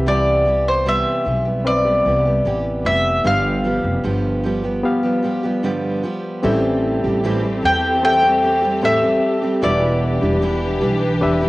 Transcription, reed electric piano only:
0, 0, Header, 1, 2, 480
1, 0, Start_track
1, 0, Key_signature, 0, "minor"
1, 0, Tempo, 796813
1, 39, Time_signature, 4, 2, 24, 8
1, 6920, End_track
2, 0, Start_track
2, 0, Title_t, "Reed electric piano"
2, 0, Program_c, 0, 4
2, 0, Control_c, 0, 64, 127
2, 0, Note_on_c, 0, 60, 72
2, 0, Note_on_c, 0, 71, 68
2, 0, Note_on_c, 0, 76, 86
2, 687, Note_off_c, 0, 60, 0
2, 689, Note_off_c, 0, 71, 0
2, 693, Note_off_c, 0, 76, 0
2, 992, Note_on_c, 0, 60, 75
2, 999, Note_on_c, 0, 71, 68
2, 1004, Note_on_c, 0, 76, 68
2, 1887, Note_off_c, 0, 60, 0
2, 1891, Note_off_c, 0, 71, 0
2, 1893, Note_off_c, 0, 76, 0
2, 1956, Note_on_c, 0, 59, 69
2, 1961, Note_on_c, 0, 67, 57
2, 1969, Control_c, 0, 64, 0
2, 1969, Note_on_c, 0, 77, 74
2, 2074, Control_c, 0, 64, 127
2, 2849, Note_off_c, 0, 59, 0
2, 2852, Note_off_c, 0, 67, 0
2, 2856, Note_off_c, 0, 77, 0
2, 2912, Note_on_c, 0, 59, 82
2, 2919, Note_on_c, 0, 67, 78
2, 2923, Note_on_c, 0, 77, 83
2, 3807, Note_off_c, 0, 59, 0
2, 3811, Note_off_c, 0, 67, 0
2, 3813, Note_off_c, 0, 77, 0
2, 3871, Note_on_c, 0, 60, 72
2, 3875, Note_on_c, 0, 67, 70
2, 3878, Note_on_c, 0, 69, 68
2, 3882, Note_on_c, 0, 76, 83
2, 3889, Control_c, 0, 64, 0
2, 3989, Control_c, 0, 64, 127
2, 4767, Note_off_c, 0, 60, 0
2, 4769, Note_off_c, 0, 67, 0
2, 4770, Note_off_c, 0, 69, 0
2, 4773, Note_off_c, 0, 76, 0
2, 4837, Note_on_c, 0, 60, 73
2, 4841, Note_on_c, 0, 67, 61
2, 4846, Note_on_c, 0, 69, 64
2, 4848, Note_on_c, 0, 76, 79
2, 5285, Note_off_c, 0, 60, 0
2, 5287, Note_off_c, 0, 67, 0
2, 5289, Note_off_c, 0, 69, 0
2, 5290, Note_off_c, 0, 76, 0
2, 5317, Note_on_c, 0, 60, 64
2, 5321, Note_on_c, 0, 67, 63
2, 5325, Note_on_c, 0, 69, 69
2, 5329, Note_on_c, 0, 76, 76
2, 5764, Note_off_c, 0, 60, 0
2, 5767, Note_off_c, 0, 67, 0
2, 5769, Note_off_c, 0, 69, 0
2, 5770, Note_off_c, 0, 76, 0
2, 5796, Note_on_c, 0, 62, 67
2, 5802, Note_on_c, 0, 65, 46
2, 5804, Note_on_c, 0, 71, 57
2, 5807, Note_on_c, 0, 76, 71
2, 5810, Control_c, 0, 64, 0
2, 5840, Note_on_c, 0, 67, 56
2, 5841, Note_off_c, 0, 65, 0
2, 5899, Control_c, 0, 64, 127
2, 6689, Note_off_c, 0, 62, 0
2, 6693, Note_off_c, 0, 71, 0
2, 6695, Note_off_c, 0, 76, 0
2, 6711, Note_off_c, 0, 67, 0
2, 6754, Note_on_c, 0, 62, 81
2, 6756, Note_on_c, 0, 67, 75
2, 6760, Note_on_c, 0, 71, 83
2, 6765, Note_on_c, 0, 76, 96
2, 6920, Note_off_c, 0, 62, 0
2, 6920, Note_off_c, 0, 67, 0
2, 6920, Note_off_c, 0, 71, 0
2, 6920, Note_off_c, 0, 76, 0
2, 6920, End_track
0, 0, End_of_file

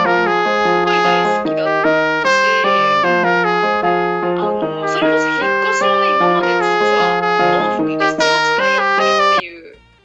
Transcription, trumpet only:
0, 0, Header, 1, 2, 480
1, 0, Start_track
1, 0, Key_signature, -3, "minor"
1, 0, Tempo, 396563
1, 67, Time_signature, 4, 2, 24, 8
1, 11377, End_track
2, 0, Start_track
2, 0, Title_t, "Trumpet"
2, 0, Program_c, 0, 56
2, 68, Note_on_c, 0, 70, 97
2, 321, Note_on_c, 0, 68, 107
2, 339, Note_off_c, 0, 70, 0
2, 1028, Note_off_c, 0, 68, 0
2, 1035, Note_on_c, 0, 68, 101
2, 1704, Note_off_c, 0, 68, 0
2, 2003, Note_on_c, 0, 67, 91
2, 2228, Note_on_c, 0, 70, 109
2, 2246, Note_off_c, 0, 67, 0
2, 2709, Note_off_c, 0, 70, 0
2, 2717, Note_on_c, 0, 72, 102
2, 3195, Note_on_c, 0, 74, 99
2, 3213, Note_off_c, 0, 72, 0
2, 3679, Note_on_c, 0, 72, 88
2, 3697, Note_off_c, 0, 74, 0
2, 3924, Note_on_c, 0, 70, 96
2, 3942, Note_off_c, 0, 72, 0
2, 4169, Note_on_c, 0, 68, 103
2, 4187, Note_off_c, 0, 70, 0
2, 4625, Note_off_c, 0, 68, 0
2, 4632, Note_on_c, 0, 68, 84
2, 5221, Note_off_c, 0, 68, 0
2, 5834, Note_on_c, 0, 67, 82
2, 6074, Note_on_c, 0, 70, 101
2, 6093, Note_off_c, 0, 67, 0
2, 6560, Note_on_c, 0, 72, 92
2, 6578, Note_off_c, 0, 70, 0
2, 7037, Note_on_c, 0, 74, 93
2, 7056, Note_off_c, 0, 72, 0
2, 7754, Note_off_c, 0, 74, 0
2, 7761, Note_on_c, 0, 70, 96
2, 7999, Note_on_c, 0, 68, 109
2, 8017, Note_off_c, 0, 70, 0
2, 8714, Note_off_c, 0, 68, 0
2, 8734, Note_on_c, 0, 68, 97
2, 9393, Note_off_c, 0, 68, 0
2, 9685, Note_on_c, 0, 67, 96
2, 9789, Note_off_c, 0, 67, 0
2, 9926, Note_on_c, 0, 70, 117
2, 10405, Note_on_c, 0, 72, 104
2, 10423, Note_off_c, 0, 70, 0
2, 10643, Note_on_c, 0, 67, 101
2, 10661, Note_off_c, 0, 72, 0
2, 10885, Note_on_c, 0, 75, 101
2, 10903, Note_off_c, 0, 67, 0
2, 11126, Note_on_c, 0, 74, 106
2, 11144, Note_off_c, 0, 75, 0
2, 11377, Note_off_c, 0, 74, 0
2, 11377, End_track
0, 0, End_of_file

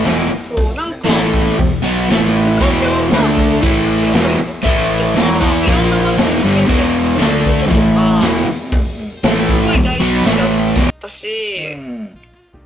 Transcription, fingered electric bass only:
0, 0, Header, 1, 2, 480
1, 0, Start_track
1, 0, Key_signature, 1, "minor"
1, 0, Tempo, 509771
1, 535, Time_signature, 4, 2, 24, 8
1, 10264, End_track
2, 0, Start_track
2, 0, Title_t, "Fingered electric bass"
2, 0, Program_c, 0, 33
2, 37, Note_on_c, 0, 28, 92
2, 269, Note_off_c, 0, 28, 0
2, 1020, Note_on_c, 0, 33, 94
2, 1464, Note_off_c, 0, 33, 0
2, 1499, Note_on_c, 0, 28, 82
2, 1720, Note_off_c, 0, 28, 0
2, 1735, Note_on_c, 0, 35, 101
2, 1958, Note_off_c, 0, 35, 0
2, 1980, Note_on_c, 0, 33, 100
2, 2424, Note_off_c, 0, 33, 0
2, 2460, Note_on_c, 0, 28, 98
2, 2904, Note_off_c, 0, 28, 0
2, 2935, Note_on_c, 0, 38, 86
2, 3382, Note_off_c, 0, 38, 0
2, 3421, Note_on_c, 0, 33, 95
2, 3865, Note_off_c, 0, 33, 0
2, 3885, Note_on_c, 0, 28, 99
2, 4113, Note_off_c, 0, 28, 0
2, 4383, Note_on_c, 0, 33, 102
2, 4826, Note_off_c, 0, 33, 0
2, 4863, Note_on_c, 0, 28, 96
2, 5083, Note_off_c, 0, 28, 0
2, 5105, Note_on_c, 0, 40, 97
2, 5324, Note_off_c, 0, 40, 0
2, 5348, Note_on_c, 0, 34, 102
2, 5788, Note_off_c, 0, 34, 0
2, 5822, Note_on_c, 0, 28, 104
2, 6042, Note_off_c, 0, 28, 0
2, 6062, Note_on_c, 0, 31, 92
2, 6282, Note_off_c, 0, 31, 0
2, 6303, Note_on_c, 0, 28, 93
2, 6746, Note_off_c, 0, 28, 0
2, 6772, Note_on_c, 0, 38, 85
2, 7220, Note_off_c, 0, 38, 0
2, 7256, Note_on_c, 0, 33, 96
2, 7702, Note_off_c, 0, 33, 0
2, 7727, Note_on_c, 0, 28, 99
2, 7954, Note_off_c, 0, 28, 0
2, 8693, Note_on_c, 0, 33, 93
2, 9141, Note_off_c, 0, 33, 0
2, 9413, Note_on_c, 0, 35, 109
2, 9639, Note_off_c, 0, 35, 0
2, 9650, Note_on_c, 0, 33, 97
2, 10101, Note_off_c, 0, 33, 0
2, 10137, Note_on_c, 0, 28, 101
2, 10264, Note_off_c, 0, 28, 0
2, 10264, End_track
0, 0, End_of_file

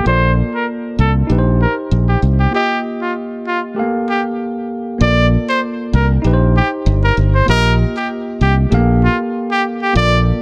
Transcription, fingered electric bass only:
0, 0, Header, 1, 2, 480
1, 0, Start_track
1, 0, Key_signature, -2, "major"
1, 0, Tempo, 618557
1, 45, Time_signature, 4, 2, 24, 8
1, 8078, End_track
2, 0, Start_track
2, 0, Title_t, "Fingered electric bass"
2, 0, Program_c, 0, 33
2, 46, Note_on_c, 0, 34, 93
2, 317, Note_off_c, 0, 34, 0
2, 765, Note_on_c, 0, 36, 86
2, 944, Note_off_c, 0, 36, 0
2, 1005, Note_on_c, 0, 34, 97
2, 1277, Note_off_c, 0, 34, 0
2, 1485, Note_on_c, 0, 34, 86
2, 1664, Note_off_c, 0, 34, 0
2, 1725, Note_on_c, 0, 36, 94
2, 1904, Note_off_c, 0, 36, 0
2, 3885, Note_on_c, 0, 34, 100
2, 4156, Note_off_c, 0, 34, 0
2, 4605, Note_on_c, 0, 36, 102
2, 4783, Note_off_c, 0, 36, 0
2, 4845, Note_on_c, 0, 34, 106
2, 5116, Note_off_c, 0, 34, 0
2, 5325, Note_on_c, 0, 31, 102
2, 5503, Note_off_c, 0, 31, 0
2, 5565, Note_on_c, 0, 31, 102
2, 5744, Note_off_c, 0, 31, 0
2, 5805, Note_on_c, 0, 34, 114
2, 6076, Note_off_c, 0, 34, 0
2, 6525, Note_on_c, 0, 36, 85
2, 6704, Note_off_c, 0, 36, 0
2, 6765, Note_on_c, 0, 34, 106
2, 7036, Note_off_c, 0, 34, 0
2, 7725, Note_on_c, 0, 34, 104
2, 7996, Note_off_c, 0, 34, 0
2, 8078, End_track
0, 0, End_of_file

